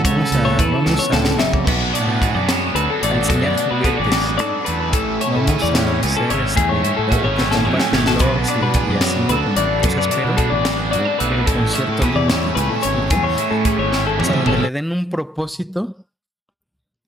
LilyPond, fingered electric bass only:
\new Staff \with { instrumentName = "Fingered electric bass" } { \clef bass \time 6/8 \key b \dorian \tempo 4. = 73 cis,16 r16 cis,8 e,16 r16 cis,16 r16 cis,8 fis,,8 | b,,8 r16 b,16 r16 fis,8. d,16 r16 a,,8 | fis,8 r16 b,8 a,,8. gis,16 r16 e,8 | a,,8 r16 a,16 r16 e,8. cis,16 r16 gis,,8 |
e,8 r16 a,8 gis,,8. fis,16 r16 gis,,8 | b,,8 r16 b,16 r16 fis,8. d,16 r16 a,,8 | fis,8 r16 b,8 a,,8. gis,16 r16 b,,8 | a,,8 r16 a,16 r16 e,8. cis,16 r16 gis,,8 |
e,8 r16 a,8 gis,,8. fis,16 r16 gis,,16 r16 | }